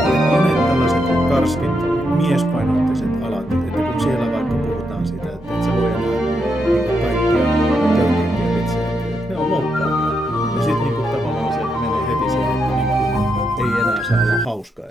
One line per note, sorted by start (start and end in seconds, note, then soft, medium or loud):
0.04 0.51 D#2 medium
0.04 0.13 G3 medium
0.04 0.60 G3 medium
0.04 0.13 C4 soft
0.04 0.30 D#4 medium
0.04 0.14 G4 medium
0.04 0.14 C5 medium
0.04 0.57 C5 medium
0.04 0.31 D#5 medium
0.04 0.58 G5 medium
0.04 0.32 D#6 medium
0.30 0.39 G3 soft
0.30 0.39 C4 soft
0.30 0.57 D4 medium
0.30 0.38 G4 medium
0.30 0.38 C5 medium
0.30 0.57 D5 medium
0.30 0.58 D6 medium
0.56 1.03 F1 medium
0.56 1.03 F2 medium
0.56 0.66 A#3 soft
0.56 1.11 A#3 medium
0.56 1.33 C4 medium
0.56 0.66 C4 medium
0.56 0.64 F4 medium
0.56 0.64 C5 medium
0.56 1.08 C5 medium
0.56 1.35 C5 medium
0.56 1.34 F5 medium
0.56 1.33 C6 medium
0.82 0.91 A#3 soft
0.82 0.91 C4 soft
0.82 0.91 F4 soft
0.82 0.91 G4 medium
0.82 0.90 C5 soft
1.08 1.54 F1 medium
1.08 1.54 F2 medium
1.08 1.17 A3 soft
1.08 1.35 A3 medium
1.08 1.17 C4 soft
1.08 1.16 F4 soft
1.08 1.17 F4 soft
1.08 1.16 C5 soft
1.08 1.20 C5 medium
1.34 1.42 A3 soft
1.34 1.42 C4 soft
1.34 1.59 D#4 medium
1.34 1.43 F4 soft
1.34 1.43 C5 soft
1.59 1.97 A#1 soft
1.59 2.04 D3 soft
1.59 2.06 F4 medium
1.84 2.02 A#4 soft
1.84 2.02 D5 soft
1.84 2.02 F5 soft
2.07 2.45 F1 soft
2.07 2.55 F3 soft
2.07 2.54 D4 medium
2.30 2.48 A#4 soft
2.30 2.49 D5 soft
2.30 2.49 F5 soft
2.55 2.93 G1 medium
2.55 3.03 D#3 soft
2.55 3.03 C4 medium
2.78 2.96 A#4 soft
2.78 2.96 D#5 soft
2.78 2.97 D#5 soft
3.02 3.40 G1 soft
3.02 3.51 G3 medium
3.02 3.26 A#3 soft
3.25 3.44 A#4 soft
3.25 3.44 D#5 soft
3.50 3.88 F1 medium
3.50 3.98 A3 medium
3.50 3.59 C4 medium
3.73 3.98 D#4 medium
3.73 3.91 A4 medium
3.73 3.92 C5 medium
3.73 3.92 F5 medium
3.98 4.37 G1 medium
3.98 4.47 A#3 medium
3.98 4.36 D4 medium
4.22 4.41 A#4 soft
4.22 4.41 D5 soft
4.37 4.48 C4 medium
4.46 4.86 F1 medium
4.46 4.91 D3 soft
4.46 4.97 A#3 soft
4.72 4.90 A#4 medium
4.72 4.90 D5 soft
4.96 5.35 F1 medium
4.96 5.05 F3 soft
5.21 5.29 D#3 soft
5.21 5.40 A4 soft
5.21 5.39 C5 soft
5.21 5.40 F5 soft
5.45 5.90 A#1 soft
5.45 5.91 F3 soft
5.45 5.69 D4 medium
5.45 5.90 A#4 soft
5.45 5.90 D5 soft
5.45 5.91 G5 soft
5.70 5.94 G4 medium
5.93 6.41 D2 soft
5.93 6.41 A#3 soft
5.93 6.18 F4 soft
5.93 6.40 A#4 soft
5.93 6.40 D5 soft
5.93 6.41 F5 soft
6.18 6.41 G4 medium
6.41 6.88 C2 soft
6.41 6.89 A3 soft
6.41 6.65 A4 medium
6.41 6.89 C5 soft
6.41 6.88 D#5 soft
6.65 6.73 F4 medium
6.88 7.34 A#1 medium
6.88 7.35 A#3 medium
6.88 6.96 G4 medium
6.88 7.35 D5 soft
6.88 7.35 F5 soft
7.12 7.35 F4 medium
7.34 7.80 D#2 medium
7.34 7.83 C4 medium
7.34 7.71 D#4 medium
7.34 7.43 C5 medium
7.34 7.80 D#5 medium
7.34 7.80 G5 medium
7.57 7.82 A#4 medium
7.72 8.09 D4 medium
7.81 8.33 F2 medium
7.81 8.33 A3 medium
7.81 8.33 A4 medium
7.81 8.32 D#5 medium
7.81 8.33 F5 medium
8.09 8.17 C4 medium
8.32 9.15 A#1 medium
8.32 9.12 F3 soft
8.32 9.10 A#3 medium
8.32 9.13 A#4 soft
8.32 9.15 D5 soft
8.32 9.14 F5 soft
9.36 10.29 D#2 soft
9.36 9.60 D#4 soft
9.36 9.59 A#4 soft
9.36 9.59 G5 soft
9.36 9.71 A#5 medium
9.61 9.85 G4 soft
9.61 9.85 D#5 soft
9.74 9.85 F6 medium
9.85 10.09 D#4 soft
9.85 10.09 A#4 soft
9.85 10.09 G5 soft
9.85 10.33 D#6 medium
10.09 10.33 G4 soft
10.09 10.33 D#5 soft
10.32 11.26 A#1 soft
10.32 11.26 A#2 soft
10.32 10.55 F4 soft
10.32 10.55 A#4 soft
10.32 10.56 D5 soft
10.32 10.68 D6 medium
10.57 10.80 G#4 soft
10.57 10.80 D5 soft
10.57 10.81 F5 soft
10.69 10.81 C6 medium
10.80 11.04 F4 soft
10.80 11.04 A#4 soft
10.80 11.04 D5 soft
10.80 10.86 A#5 medium
11.04 11.27 G#4 soft
11.04 11.28 D5 soft
11.04 11.27 F5 soft
11.04 11.10 G#5 medium
11.27 12.20 D#2 soft
11.27 12.21 D#3 soft
11.27 11.49 D#4 soft
11.27 11.50 A#4 soft
11.27 11.62 G5 medium
11.27 11.49 G5 soft
11.51 11.75 G4 soft
11.51 11.75 D#5 soft
11.63 11.75 D6 medium
11.74 11.98 D#4 soft
11.74 11.98 A#4 soft
11.74 11.99 G5 soft
11.74 12.23 C6 medium
11.97 12.21 G4 soft
11.97 12.22 G4 soft
11.97 12.23 D#5 soft
12.20 13.16 C2 medium
12.20 13.16 C3 soft
12.20 12.45 D#4 soft
12.20 12.43 C5 soft
12.20 12.44 G5 soft
12.20 12.58 A#5 medium
12.44 12.70 G4 soft
12.44 12.68 D#5 soft
12.44 12.69 D#5 soft
12.59 12.70 G#5 medium
12.68 12.92 D#4 soft
12.68 12.92 C5 soft
12.68 12.93 G5 soft
12.68 13.15 G5 medium
12.90 13.16 G4 soft
12.90 13.15 D#5 soft
12.90 13.16 D#5 soft
13.15 13.52 G#1 medium
13.15 13.52 G#2 medium
13.15 13.62 C6 medium
13.37 13.55 F4 soft
13.37 13.55 C5 medium
13.37 13.56 F5 medium
13.61 13.98 G#1 medium
13.61 13.99 G#2 medium
13.61 13.97 F6 medium
13.84 14.02 F4 soft
13.84 14.02 C5 medium
13.84 14.03 F5 medium
13.98 14.09 G#6 medium
14.09 14.45 A#1 medium
14.09 14.45 A#2 medium
14.09 14.45 G6 medium
14.32 14.45 F4 medium
14.32 14.45 G#4 medium
14.32 14.45 F5 medium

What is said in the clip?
että monet tällaiset karskit miespainoitteiset alat, että kun siellä vaikka puhutaan siitä, että, että se voi enää niin kuin kaikkia törkeimpiä vitsejä, että, että ne on loukkaavia, mm. niin sitten niin kuin, tavallaan se menee heti siihen, että niin kuin, ei enää saa olla hauska